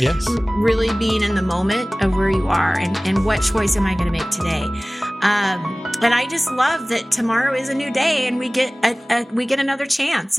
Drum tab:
HH |x-x-----x-xx--x-|x-x-----x-xxxxo-|x-x-----x-xx--x-|----------------|
CP |--------x-------|------------x---|--------x-------|----------------|
SD |--r----r--------|--r-----------r-|--r----r--------|----------------|
BD |o--o--o---------|---o--o-------o-|o--o--o---------|----------------|

HH |----------------|----------------|
CP |----------------|----------------|
SD |----------------|----------------|
BD |----------------|----------------|